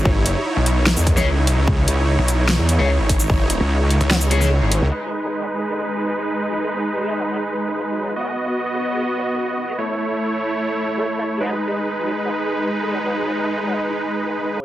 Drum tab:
HH |--x---x---x---o-|--x---x---x---o-|--x---ox--x---o-|--x---x---x---x-|
SH |---------x-x----|------x--------x|---------x-x----|---------------x|
SD |--------o--o----|--------o-------|--------o--o----|----------------|
BD |o---------o-----|o-------------o-|o---------------|----------------|

HH |--x---x---x---x-|--x---x---x---x-|--x---x---x---x-|--x---x---x---x-|
SH |---------x------|---------------x|------x--x------|----------------|
SD |----------------|----------------|----------------|----------------|
BD |----------------|----------------|----------------|----------------|

HH |--x---x---x---x-|
SH |----------------|
SD |----------------|
BD |----------------|